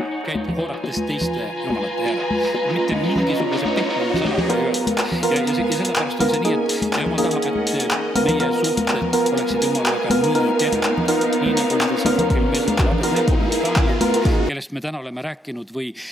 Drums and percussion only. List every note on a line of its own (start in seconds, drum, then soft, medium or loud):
0.00 snare soft
0.11 tambourine medium
0.24 snare soft
0.35 tambourine medium
0.35 high bongo soft
0.35 high conga medium
0.48 closed hi-hat soft
0.48 low conga medium
0.60 tambourine medium
0.72 snare soft
0.84 tambourine medium
0.84 high bongo medium
0.97 high conga medium
1.08 tambourine medium
1.21 high bongo soft
1.21 low conga medium
1.33 tambourine medium
1.57 tambourine medium
1.70 high bongo medium
1.70 high conga medium
1.81 tambourine medium
2.06 tambourine medium
2.06 high bongo soft
2.18 snare soft
2.30 tambourine medium
2.30 high conga medium
2.43 snare soft
2.54 tambourine medium
2.54 high bongo medium
2.68 snare soft
2.79 tambourine medium
2.92 high bongo medium
2.92 high conga medium
3.04 tambourine medium
3.16 snare soft
3.16 low conga medium
3.28 tambourine medium
3.40 high bongo medium
3.52 snare medium
3.52 tambourine medium
3.65 snare medium
3.65 tambourine medium
3.65 high conga medium
3.76 snare loud
3.76 tambourine medium
3.76 high bongo soft
3.89 snare loud
3.89 tambourine medium
4.01 tambourine medium
4.14 snare soft
4.14 low conga medium
4.25 snare medium
4.25 tambourine medium
4.25 high bongo medium
4.25 high conga medium
4.38 closed hi-hat soft
4.38 low conga medium
4.50 closed hi-hat medium
4.74 open hi-hat loud
4.87 closed hi-hat medium
4.87 high conga medium
4.98 clap loud
4.98 closed hi-hat soft
5.12 low conga medium
5.23 open hi-hat medium
5.36 closed hi-hat medium
5.47 closed hi-hat soft
5.60 high conga medium
5.72 open hi-hat loud
5.85 closed hi-hat medium
5.96 clap loud
5.96 closed hi-hat soft
6.20 open hi-hat medium
6.20 high conga medium
6.34 closed hi-hat medium
6.45 closed hi-hat soft
6.69 open hi-hat loud
6.82 closed hi-hat medium
6.82 high conga loud
6.93 clap loud
6.93 closed hi-hat soft
7.06 low conga medium
7.18 open hi-hat medium
7.31 closed hi-hat medium
7.42 closed hi-hat medium
7.56 high conga medium
7.67 open hi-hat loud
7.80 closed hi-hat medium
7.91 clap loud
7.91 closed hi-hat soft
8.15 open hi-hat medium
8.15 high conga medium
8.28 closed hi-hat medium
8.28 low conga medium
8.40 closed hi-hat soft
8.64 open hi-hat loud
8.77 closed hi-hat medium
8.77 high conga loud
8.88 clap loud
8.88 closed hi-hat soft
9.02 low conga medium
9.13 open hi-hat medium
9.26 closed hi-hat medium
9.37 closed hi-hat medium
9.50 high conga medium
9.62 open hi-hat loud
9.75 closed hi-hat medium
9.86 clap loud
9.86 closed hi-hat soft
10.10 open hi-hat medium
10.10 high conga medium
10.24 closed hi-hat medium
10.35 closed hi-hat soft
10.59 open hi-hat loud
10.72 closed hi-hat medium
10.72 high conga medium
10.83 clap loud
10.83 closed hi-hat soft
10.98 low conga medium
11.08 open hi-hat loud
11.21 closed hi-hat medium
11.33 closed hi-hat soft
11.46 high conga medium
11.57 open hi-hat loud
11.70 closed hi-hat medium
11.81 clap loud
11.81 closed hi-hat soft
12.05 open hi-hat medium
12.05 high conga medium
12.19 closed hi-hat medium
12.19 low conga medium
12.30 kick loud
12.30 closed hi-hat soft
12.54 open hi-hat loud
12.54 high bongo soft
12.68 closed hi-hat medium
12.68 high conga loud
12.79 kick loud
12.79 clap loud
12.79 closed hi-hat soft
12.91 low conga medium
13.03 open hi-hat medium
13.03 high bongo medium
13.16 closed hi-hat medium
13.28 kick loud
13.28 closed hi-hat medium
13.40 high bongo medium
13.40 high conga medium
13.52 open hi-hat loud
13.65 closed hi-hat medium
13.76 kick loud
13.76 clap loud
13.76 closed hi-hat soft
13.90 high bongo medium
14.01 open hi-hat medium
14.01 high conga medium
14.14 closed hi-hat medium
14.25 kick loud
14.25 closed hi-hat medium
14.25 high bongo soft